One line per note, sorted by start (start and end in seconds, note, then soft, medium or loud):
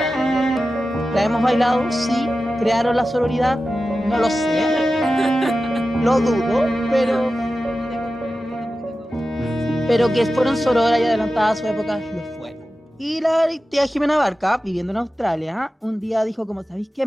0.00 0.90 D#2 soft
0.00 0.17 D#4 medium
0.00 0.36 C#5 soft
0.00 0.17 D#5 soft
0.16 0.58 C4 medium
0.16 0.48 D#5 soft
0.36 0.67 C#5 soft
0.56 2.84 A#3 soft
0.56 0.87 D#5 soft
0.75 0.94 C#5 soft
0.94 3.19 D#2 soft
1.14 1.44 C#5 soft
1.33 1.63 F5 soft
1.52 1.82 C#5 soft
1.71 2.01 F5 soft
1.90 2.09 D#5 soft
2.09 2.39 F5 soft
2.27 2.58 C#5 soft
2.46 2.77 F5 soft
2.65 2.95 C#5 soft
2.83 3.15 F5 soft
3.03 3.23 C#5 soft
3.23 5.90 D#2 soft
3.44 3.81 C#5 soft
3.66 4.15 G#3 soft
3.66 4.04 F5 soft
3.90 4.26 C#5 soft
4.13 5.04 D#4 medium
4.13 4.49 F5 soft
4.35 4.57 D#5 soft
4.58 4.93 F5 soft
4.79 5.15 C#5 soft
5.01 5.50 C4 soft
5.01 5.38 F5 soft
5.24 5.61 C#5 soft
5.48 8.54 A#3 soft
5.48 5.85 F5 soft
5.71 6.08 C#5 soft
5.94 9.09 D#2 soft
6.18 6.55 G#4 soft
6.40 6.78 F5 soft
6.63 7.03 C#5 soft
6.88 7.29 F5 soft
7.13 7.39 D#5 soft
7.39 7.82 F5 soft
7.65 8.10 C#5 soft
7.92 8.40 F5 soft
8.21 8.71 C#5 soft
8.52 9.01 F5 soft
8.83 9.12 C#5 soft
9.12 12.25 D#2 soft
9.12 12.26 D#4 soft
9.39 12.52 A#2 soft
9.68 12.81 D#3 soft
9.98 13.11 F#3 soft
10.29 13.42 A#3 soft
10.62 13.75 D#4 soft
10.95 14.06 F#4 soft
11.29 14.06 A#4 soft
11.64 14.06 D#5 soft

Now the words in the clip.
Sí. La hemos bailado, sí. Crearon la sororidad, no lo sé. lo dudo, pero, No tengo pruebas, pero tampoco tengo dudas. Pero que fueron sororas y adelantadas a su época, lo fueron. Y la tía Jimena Barca, viviendo en Australia, un día dijo como, ¿sabéis qué?